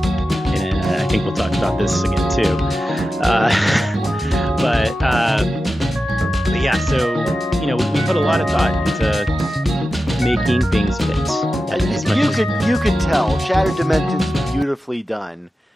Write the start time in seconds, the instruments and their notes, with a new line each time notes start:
Already playing: fingered electric bass D#2, tonewheel organ F#4
0.03 clean electric guitar F#3 A#3 C#4, kick, closed hi-hat
0.18 kick
0.30 clean electric guitar D#3, fingered electric bass D#3, snare, closed hi-hat, high conga
0.45 fingered electric bass D#2, clean electric guitar C#3 A#3 C#4, kick, snare, high conga
0.56 closed hi-hat
0.71 fingered electric bass D#2, clean electric guitar D#3 A#3 C#4, kick
0.82 tonewheel organ F#3 C#4 F4, muted fingered electric bass stroke, open hi-hat, high conga, low conga
0.97 fingered electric bass C#3, snare, closed hi-hat
1.09 clean electric guitar F3 F#3 A#3 C#4, kick, snare, closed hi-hat
1.26 clean electric guitar D#3
1.36 fingered electric bass D#2, snare, closed hi-hat, high conga
1.52 fingered electric bass A#1, clean electric guitar C#3 A#3 C#4, snare, low conga
1.64 fingered electric bass A#1, tonewheel organ D#4, closed hi-hat
1.79 fingered electric bass A#1, clean electric guitar A#3 C#4, tonewheel organ F#4, high conga
1.88 fingered electric bass F#2, tonewheel organ G4, closed hi-hat
1.92 tonewheel organ G#4, low conga
2.05 kick, closed hi-hat
2.17 fingered electric bass D#2, clean electric guitar F#3 A#3 C#4, kick, closed hi-hat
2.32 kick
2.43 fingered electric bass D#2, clean electric guitar D#3, tonewheel organ F#3 C#4 F4, snare, closed hi-hat, high conga
2.59 clean electric guitar C#3 A#3 C#4, kick
2.70 tonewheel organ F#4, snare, closed hi-hat
2.86 clean electric guitar D#3 A#3 C#4, tonewheel organ D#4
2.97 closed hi-hat, high conga, low conga
3.12 closed hi-hat
3.23 clean electric guitar F3 F#3 A#3 C#4, kick, snare, closed hi-hat
3.28 tonewheel organ F#3 A#3
3.41 clean electric guitar D#3
3.50 fingered electric bass G#2, snare, closed hi-hat, high conga
3.66 clean electric guitar C#3 A#3 C#4, snare, low conga
3.77 tonewheel organ D#4, closed hi-hat
3.94 clean electric guitar A#3 C#4, tonewheel organ F#4, high conga
4.02 tonewheel organ G4, closed hi-hat, low conga
4.07 tonewheel organ G#4
4.19 fingered electric bass D#2, closed hi-hat
4.31 tonewheel organ F#3 C#4 F4, clean electric guitar F#3 A#3 C#4, kick, closed hi-hat
4.47 kick
4.58 clean electric guitar D#3, fingered electric bass D#3, snare, closed hi-hat, high conga
4.73 fingered electric bass D#2, clean electric guitar C#3 A#3 C#4, kick, snare
4.85 tonewheel organ F#4, closed hi-hat
5.00 fingered electric bass D#2, clean electric guitar D#3 A#3 C#4, tonewheel organ D#4, kick
5.11 muted fingered electric bass stroke, open hi-hat, high conga, low conga
5.26 fingered electric bass C#3, snare, closed hi-hat
5.38 clean electric guitar F3 F#3 A#3 C#4, tonewheel organ F#3 A#3, kick, closed hi-hat
5.56 clean electric guitar D#3
5.65 fingered electric bass D#2, snare, closed hi-hat, high conga
5.80 fingered electric bass A#1, clean electric guitar C#3 A#3 C#4, snare, low conga
5.91 fingered electric bass A#1, closed hi-hat
5.96 tonewheel organ C#5
6.08 fingered electric bass A#1, clean electric guitar C#4, muted clean electric guitar stroke, high conga
6.18 fingered electric bass F#2, closed hi-hat, high conga, low conga
6.33 kick, snare, closed hi-hat
6.45 fingered electric bass D#2, clean electric guitar F#3 A#3 C#4, kick, closed hi-hat
6.61 kick
6.70 tonewheel organ D5, snare, closed hi-hat, high conga
6.74 fingered electric bass D#2, clean electric guitar D#3, tonewheel organ D#5
6.87 clean electric guitar C#3 A#3 C#4, kick, snare
6.99 tonewheel organ D#5, closed hi-hat
7.15 clean electric guitar D#3 A#3 C#4
7.25 tonewheel organ F#3 C#4 F4, closed hi-hat, high conga, low conga
7.41 closed hi-hat
7.52 clean electric guitar F3 F#3 A#3, muted clean electric guitar stroke, kick, closed hi-hat, high conga
7.68 clean electric guitar D#3
7.79 fingered electric bass G#2, snare, closed hi-hat, high conga
7.94 clean electric guitar C#3 A#3 C#4, tonewheel organ F#5, snare, low conga
8.06 tonewheel organ D#5, snare, closed hi-hat
8.22 clean electric guitar A#3 C#4, high conga
8.33 closed hi-hat, low conga
8.47 fingered electric bass D#2, snare, closed hi-hat
8.59 tonewheel organ F#3 C#4 F4, clean electric guitar F#3 A#3 C#4, kick, closed hi-hat
8.74 kick
8.86 clean electric guitar D#3, fingered electric bass D#3, snare, closed hi-hat, high conga
9.01 fingered electric bass D#2, clean electric guitar C#3 A#3 C#4, kick, snare, high conga
9.13 closed hi-hat
9.27 fingered electric bass D#2, clean electric guitar D#3 A#3 C#4, kick
9.39 muted fingered electric bass stroke, open hi-hat, high conga, low conga
9.53 fingered electric bass C#3, closed hi-hat
9.66 clean electric guitar F3 F#3 A#3 C#4, kick, closed hi-hat, high conga
9.82 clean electric guitar D#3
9.91 fingered electric bass D#2, snare, closed hi-hat, high conga
10.07 fingered electric bass A#1, clean electric guitar C#3 A#3 C#4, snare, low conga
10.19 fingered electric bass A#1, tonewheel organ F#5, closed hi-hat
10.34 fingered electric bass A#1, clean electric guitar A#3 C#4, tonewheel organ D#5, high conga
10.45 fingered electric bass F#2, tonewheel organ C#5, closed hi-hat, low conga
10.61 tonewheel organ A#4, kick, closed hi-hat
10.72 fingered electric bass D#2, clean electric guitar F#3 A#3 C#4, tonewheel organ C#5, kick, closed hi-hat
10.87 tonewheel organ A#4, kick
10.99 fingered electric bass D#2, clean electric guitar D#3, tonewheel organ G#4, snare, closed hi-hat, high conga
11.14 clean electric guitar C#3 A#3 C#4, kick, snare
11.25 tonewheel organ D#4, closed hi-hat
11.29 tonewheel organ F#4
11.43 clean electric guitar D#3 A#3 C#4
11.53 tonewheel organ F#3 C#4 F4, closed hi-hat, high conga, low conga
11.67 closed hi-hat
11.80 clean electric guitar F3 F#3 A#3 C#4, kick, closed hi-hat, high conga
11.96 clean electric guitar D#3
12.05 fingered electric bass G#2, tonewheel organ D5, snare, closed hi-hat, high conga
12.10 tonewheel organ D#5
12.22 clean electric guitar C#3 C#4, snare
12.32 closed hi-hat
12.48 clean electric guitar A#3 C#4, high conga
12.60 tonewheel organ C#5, snare, closed hi-hat, high conga, low conga
12.75 fingered electric bass D#2, closed hi-hat
12.86 tonewheel organ F#3 C#4 F4 A#4, clean electric guitar F#3 A#3 C#4, kick, closed hi-hat
13.01 kick
13.13 fingered electric bass D#3, snare, closed hi-hat, high conga
13.18 tonewheel organ F#4
13.28 fingered electric bass D#2, clean electric guitar C#3 A#3 C#4, kick, snare
13.39 closed hi-hat
13.54 fingered electric bass D#2, clean electric guitar D#3 A#3 C#4, kick
13.66 muted fingered electric bass stroke, open hi-hat, high conga, low conga
13.81 fingered electric bass C#3, closed hi-hat
13.93 clean electric guitar F3 F#3 A#3 C#4, kick, closed hi-hat, high conga
14.08 clean electric guitar F#3
14.19 fingered electric bass D#2, snare, closed hi-hat, high conga
14.34 fingered electric bass A#1, clean electric guitar C#3 A#3 C#4, snare, low conga
14.46 fingered electric bass A#1, closed hi-hat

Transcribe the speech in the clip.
and, I think we'll talk about this again too. Uh, but uh, but yeah, so you know, we, we put a lot of thought into making things fit. As you as- could you could tell Shattered Dimensions beautifully done,